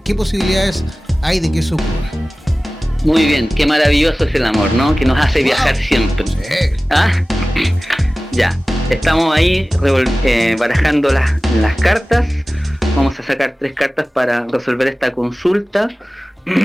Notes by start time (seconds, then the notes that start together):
0.06 D#1, closed hi-hat
0.23 closed hi-hat
0.40 D#1, snare, closed hi-hat
0.58 closed hi-hat
0.75 D#1, closed hi-hat
0.92 closed hi-hat
1.09 D#1, kick, closed hi-hat
1.27 closed hi-hat
1.44 D#2, closed hi-hat
1.61 closed hi-hat
1.78 D#1, snare, closed hi-hat
2.13 D#2, closed hi-hat
2.30 closed hi-hat
2.47 D#1, kick, closed hi-hat
2.65 snare, closed hi-hat
2.82 D#1, closed hi-hat
2.99 closed hi-hat
3.16 D#1, snare, closed hi-hat
3.34 closed hi-hat
3.51 D#1, closed hi-hat
3.68 closed hi-hat
3.85 D#1, kick, closed hi-hat
4.02 closed hi-hat
4.20 D#1, kick, closed hi-hat
4.37 closed hi-hat
4.54 D#1, snare, closed hi-hat, high tom
4.71 closed hi-hat, high tom
4.89 D#1, kick, closed hi-hat
5.06 closed hi-hat, mid tom
5.23 F1, kick, closed hi-hat, crash, shaker
5.40 closed hi-hat
5.58 F1, closed hi-hat, shaker
5.75 closed hi-hat, shaker
5.92 F1, snare, closed hi-hat, shaker
6.09 closed hi-hat
6.26 F1, closed hi-hat, shaker
6.44 closed hi-hat, shaker
6.61 F1, kick, closed hi-hat, shaker
6.78 closed hi-hat
6.95 F2, closed hi-hat, shaker
7.13 closed hi-hat, shaker
7.30 F1, snare, closed hi-hat, shaker
7.64 F2, closed hi-hat, shaker
7.82 closed hi-hat, shaker
7.99 F1, kick, closed hi-hat, shaker
8.16 snare, closed hi-hat
8.33 F1, closed hi-hat, shaker
8.51 closed hi-hat, shaker
8.68 F1, snare, closed hi-hat, shaker
8.85 closed hi-hat
9.02 F1, closed hi-hat, shaker
9.20 closed hi-hat, shaker
9.37 F1, kick, closed hi-hat, shaker
9.54 closed hi-hat
9.71 F2, kick, closed hi-hat, shaker
9.89 closed hi-hat, shaker
10.06 F1, snare, closed hi-hat, shaker
10.40 F2, closed hi-hat, shaker
10.58 closed hi-hat, shaker
10.75 D2, kick, closed hi-hat, shaker
10.92 closed hi-hat
11.09 D2, closed hi-hat, shaker
11.27 closed hi-hat, shaker
11.44 D2, snare, closed hi-hat, shaker
11.61 closed hi-hat
11.78 D2, closed hi-hat, shaker
11.96 closed hi-hat, shaker
12.13 D2, kick, closed hi-hat, shaker
12.30 closed hi-hat
12.47 D1, closed hi-hat, shaker
12.65 closed hi-hat, shaker
12.82 D2, snare, closed hi-hat, shaker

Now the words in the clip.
¿Qué posibilidades hay de que eso ocurra? Muy bien, qué maravilloso es el amor, ¿no? Que nos hace viajar siempre. ¿Ah? ya, estamos ahí eh, barajando las, las cartas. Vamos a sacar tres cartas para resolver esta consulta.